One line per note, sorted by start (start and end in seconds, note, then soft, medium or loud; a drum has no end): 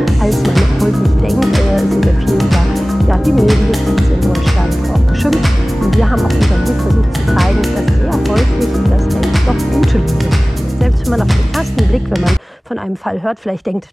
0.00 7.84 C3 medium
0.08 1.01 C2 loud
0.08 3.94 G3 medium
0.08 2.01 A#3 medium
0.08 3.94 D#4 medium
0.08 finger snap medium
0.08 kick loud
0.08 crash medium
0.08 muted conga medium
0.08 low conga loud
0.08 shaker soft
0.21 0.32 C4 medium
0.32 0.46 D4 medium
0.32 0.46 D#4 medium
0.32 0.46 G4 medium
0.32 0.46 A#4 loud
0.32 muted conga soft
0.32 low conga medium
0.32 shaker loud
0.45 0.55 F4 loud
0.45 finger snap medium
0.45 high conga medium
0.45 shaker soft
0.56 kick loud
0.56 clap loud
0.56 muted conga medium
0.56 shaker soft
0.69 0.80 C4 medium
0.69 0.82 D4 medium
0.69 0.82 D#4 medium
0.69 0.82 G4 medium
0.69 0.82 A#4 loud
0.69 high conga medium
0.80 muted conga soft
0.80 shaker loud
0.94 1.05 G3 loud
0.94 shaker medium
1.05 2.47 C2 medium
1.05 1.26 D4 medium
1.05 1.26 D#4 medium
1.05 1.26 G4 medium
1.05 1.26 A#4 medium
1.05 kick loud
1.05 shaker soft
1.18 1.29 F4 medium
1.18 mid tom medium
1.18 muted conga medium
1.29 high conga medium
1.29 shaker loud
1.42 1.49 G3 loud
1.42 1.64 D4 medium
1.42 1.64 D#4 medium
1.42 1.64 G4 medium
1.42 1.64 A#4 medium
1.42 finger snap loud
1.42 muted conga soft
1.42 shaker medium
1.54 kick loud
1.54 clap loud
1.54 shaker soft
1.66 1.78 C4 medium
1.66 1.87 D4 medium
1.66 1.87 D#4 medium
1.66 1.87 G4 medium
1.66 1.87 A#4 loud
1.66 muted conga medium
1.66 high conga medium
1.78 shaker medium
1.91 2.04 D4 medium
1.91 2.04 D#4 medium
1.91 2.02 F4 loud
1.91 2.04 G4 medium
1.91 2.04 A#4 medium
1.91 shaker medium
2.03 3.96 C4 medium
2.03 finger snap medium
2.03 kick loud
2.03 muted conga medium
2.03 low conga loud
2.03 shaker soft
2.16 2.27 C4 medium
2.27 2.41 D4 medium
2.27 2.41 D#4 medium
2.27 2.41 G4 medium
2.27 2.41 A#4 loud
2.27 muted conga soft
2.27 low conga medium
2.27 shaker medium
2.40 2.51 G3 loud
2.40 finger snap medium
2.40 mid tom medium
2.40 shaker medium
2.52 3.94 C2 medium
2.52 kick loud
2.52 clap loud
2.52 muted conga medium
2.52 shaker soft
2.64 2.77 D4 medium
2.64 2.77 D#4 medium
2.64 2.76 F4 medium
2.64 2.77 G4 medium
2.64 2.77 A#4 loud
2.76 muted conga soft
2.76 shaker medium
2.89 2.95 G3 loud
2.89 shaker medium
3.00 3.21 D4 medium
3.00 3.21 D#4 medium
3.00 3.21 G4 medium
3.00 3.21 A#4 medium
3.00 kick loud
3.00 high conga medium
3.00 shaker soft
3.13 3.24 C4 medium
3.13 muted conga medium
3.24 high conga medium
3.24 shaker loud
3.37 3.59 D4 medium
3.37 3.59 D#4 medium
3.37 3.48 F4 loud
3.37 3.59 G4 medium
3.37 3.59 A#4 medium
3.37 muted conga soft
3.37 low conga loud
3.37 shaker medium
3.49 kick loud
3.49 clap loud
3.49 shaker soft
3.62 3.73 C4 medium
3.62 3.82 D4 medium
3.62 3.82 D#4 medium
3.62 3.82 G4 medium
3.62 3.82 A#4 medium
3.62 muted conga medium
3.74 finger snap loud
3.74 shaker medium
3.86 3.98 G3 loud
3.86 3.97 D4 medium
3.86 3.96 D#4 medium
3.86 3.97 G4 medium
3.86 3.97 A#4 medium
3.86 shaker medium
3.97 4.91 C2 loud
3.97 7.84 F3 medium
3.97 7.84 A#3 medium
3.97 7.84 D4 medium
3.97 finger snap loud
3.97 kick loud
3.97 muted conga medium
3.97 low conga loud
3.97 shaker soft
4.11 4.22 D4 medium
4.22 4.36 C4 medium
4.22 4.36 D4 medium
4.22 4.36 F4 medium
4.22 4.36 A#4 loud
4.22 muted conga soft
4.22 low conga medium
4.22 shaker loud
4.35 4.42 F3 loud
4.35 finger snap medium
4.35 high conga medium
4.35 shaker medium
4.46 kick loud
4.46 clap loud
4.46 muted conga medium
4.46 shaker soft
4.59 4.71 A#3 medium
4.59 4.72 C4 loud
4.59 4.72 D4 medium
4.59 4.72 F4 medium
4.59 4.72 A#4 loud
4.59 high conga medium
4.72 muted conga soft
4.72 shaker loud
4.84 4.94 D4 loud
4.84 shaker medium
4.95 5.16 C4 medium
4.95 5.16 D4 medium
4.95 5.16 F4 medium
4.95 5.16 A#4 medium
4.95 kick loud
4.95 shaker soft
5.08 5.20 A#3 medium
5.08 mid tom medium
5.08 muted conga medium
5.19 high conga medium
5.19 shaker loud
5.32 5.77 G1 medium
5.32 5.44 F3 loud
5.32 5.54 C4 medium
5.32 5.54 D4 medium
5.32 5.54 F4 medium
5.32 5.54 A#4 medium
5.32 finger snap loud
5.32 muted conga soft
5.32 shaker medium
5.44 kick loud
5.44 clap loud
5.44 shaker soft
5.57 5.77 C4 medium
5.57 5.77 D4 medium
5.57 5.68 D4 medium
5.57 5.77 F4 medium
5.57 5.77 A#4 loud
5.57 muted conga soft
5.57 high conga medium
5.68 shaker medium
5.81 6.13 G1 medium
5.81 5.88 F3 loud
5.81 5.94 C4 medium
5.81 5.94 D4 medium
5.81 5.94 F4 medium
5.81 5.94 A#4 medium
5.81 shaker medium
5.93 finger snap medium
5.93 kick loud
5.93 muted conga soft
5.93 low conga loud
5.93 shaker soft
6.06 6.17 A#3 medium
6.17 6.27 F2 medium
6.17 6.31 C4 medium
6.17 6.31 D4 medium
6.17 6.31 F4 medium
6.17 6.31 A#4 loud
6.17 muted conga soft
6.17 low conga medium
6.17 shaker medium
6.30 7.10 C2 loud
6.30 6.41 D4 loud
6.30 finger snap medium
6.30 mid tom medium
6.30 shaker medium
6.42 kick loud
6.42 clap loud
6.42 muted conga soft
6.42 shaker soft
6.54 6.66 A#3 medium
6.54 6.67 C4 medium
6.54 6.67 D4 medium
6.54 6.67 F4 medium
6.54 6.67 A#4 loud
6.66 muted conga soft
6.66 shaker loud
6.79 6.90 F3 loud
6.79 shaker medium
6.90 7.11 C4 medium
6.90 7.11 D4 medium
6.90 7.11 F4 medium
6.90 7.11 A#4 medium
6.90 kick loud
6.90 high conga medium
6.90 shaker soft
7.03 7.14 D4 medium
7.03 muted conga soft
7.14 7.72 C2 medium
7.14 finger snap medium
7.14 high conga medium
7.14 shaker loud
7.27 7.34 A#3 loud
7.27 7.49 C4 medium
7.27 7.49 D4 medium
7.27 7.49 F4 medium
7.27 7.49 A#4 medium
7.27 mid tom medium
7.27 muted conga soft
7.27 low conga loud
7.27 shaker medium
7.39 7.46 A#4 medium
7.39 kick loud
7.39 clap loud
7.39 shaker soft
7.52 7.63 A#3 loud
7.52 7.72 C4 medium
7.52 7.72 D4 medium
7.52 7.72 F4 medium
7.52 7.72 A#4 loud
7.52 muted conga medium
7.64 finger snap medium
7.64 shaker loud
7.76 7.87 C4 medium
7.76 7.87 D4 medium
7.76 7.87 F4 medium
7.76 7.87 A#4 loud
7.76 shaker medium
7.88 8.81 C2 loud
7.88 11.74 C3 medium
7.88 11.74 G3 medium
7.88 11.74 A#3 medium
7.88 11.74 D#4 medium
7.88 finger snap medium
7.88 kick loud
7.88 muted conga medium
7.88 low conga loud
7.88 shaker soft
8.01 8.12 C4 medium
8.12 8.26 D4 medium
8.12 8.26 D#4 medium
8.12 8.26 G4 medium
8.12 8.26 A#4 loud
8.12 muted conga soft
8.12 low conga medium
8.12 shaker medium
8.25 8.36 G4 medium
8.25 finger snap medium
8.25 high conga medium
8.25 shaker soft
8.37 kick loud
8.37 clap medium
8.37 muted conga soft
8.37 shaker soft
8.50 8.62 D4 medium
8.50 8.62 D#4 medium
8.50 8.61 F4 medium
8.50 8.62 G4 medium
8.50 8.62 A#4 loud
8.50 high conga medium
8.61 muted conga soft
8.61 shaker loud
8.74 8.80 G3 loud
8.74 shaker medium
8.85 10.28 C2 medium
8.85 9.06 D4 medium
8.85 9.06 D#4 medium
8.85 9.06 G4 medium
8.85 9.06 A#4 medium
8.85 kick loud
8.85 shaker soft
8.99 9.10 C4 medium
8.99 mid tom medium
8.99 muted conga medium
9.10 high conga medium
9.10 shaker medium
9.23 9.44 D4 medium
9.23 9.44 D#4 medium
9.23 9.33 F4 loud
9.23 9.44 G4 medium
9.23 9.44 A#4 medium
9.23 finger snap loud
9.23 muted conga soft
9.23 shaker soft
9.34 kick loud
9.34 clap loud
9.34 shaker soft
9.47 9.58 C4 medium
9.47 9.68 D4 medium
9.47 9.68 D#4 medium
9.47 9.68 G4 medium
9.47 9.68 A#4 loud
9.47 muted conga medium
9.47 high conga medium
9.59 shaker loud
9.72 9.84 D4 medium
9.72 9.84 D#4 medium
9.72 9.82 G4 medium
9.72 9.84 G4 medium
9.72 9.84 A#4 loud
9.72 shaker medium
9.83 finger snap medium
9.83 kick loud
9.83 muted conga medium
9.83 low conga loud
9.83 shaker soft
10.08 muted conga soft
10.08 low conga medium
10.08 shaker medium
10.20 finger snap medium
10.20 mid tom medium
10.20 shaker medium
10.32 11.74 C2 medium
10.32 kick loud
10.32 clap loud
10.32 muted conga medium
10.32 shaker soft
10.57 muted conga soft
10.57 shaker medium
10.69 shaker soft
10.81 kick loud
10.81 high conga medium
10.81 shaker soft
10.94 muted conga medium
11.05 high conga medium
11.05 shaker loud
11.18 muted conga soft
11.18 low conga loud
11.18 shaker medium
11.30 kick loud
11.30 clap loud
11.30 shaker soft
11.43 muted conga medium
11.54 finger snap medium
11.54 shaker loud
11.66 shaker medium
11.78 12.37 C2 loud
11.78 finger snap medium
11.78 kick loud
12.16 finger snap medium
12.27 kick loud
12.27 clap loud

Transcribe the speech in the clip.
als man häufig denkt. Äh, es wird ja viel viel über ja, die milde Justiz in Deutschland auch geschimpft. Wir haben auch in unserem Buch versucht zu zeigen, dass sehr häufig das Recht doch gute Lösungen findet. Selbst wenn man auf den ersten Blick, wenn man von einem Fall hört, vielleicht denkt,